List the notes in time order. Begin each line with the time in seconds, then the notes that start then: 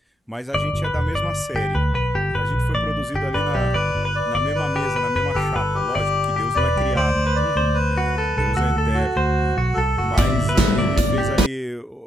0.54 G1 D5
0.73 G1
0.84 B4
0.94 E1
1.14 G1 D5
1.54 G1 G4
1.74 D2 B4
1.94 B1 B4
2.15 G1 G4
2.35 G1 B4
2.55 B1
2.75 A1 D5
3.14 G1 G4
3.34 G1 B4 D5
3.55 B1 G4
3.74 G1 B4 D5
3.95 G1
4.05 B4
4.15 D5
4.35 G1 D5
4.55 B4
4.76 G4
4.96 B4
5.15 F#1 B4
5.34 G1 G4 A4
5.55 G1 B4
5.75 G4
5.95 G1 D5
6.36 G4
6.55 E1 B4 D5
6.76 C2 G4
6.95 D2 C5 D5
7.15 D2
7.27 B4
7.36 D5
7.56 D2 C5
7.74 B4
7.98 F#4
8.18 A4
8.37 C2 A4
8.54 D2 F#4 A4
8.76 D2 A4
8.94 F#4
9.16 D2 C5
9.57 B1 F#4
9.74 C2 A4
9.98 F#1 F#4
10.14 E5, closed hi-hat
10.18 G1 D5, kick
10.38 G1
10.49 B4
10.55 E5, kick, snare, closed hi-hat
10.78 G1 D5
10.95 D5, kick, closed hi-hat
11.18 G4
11.38 B4, kick, snare, closed hi-hat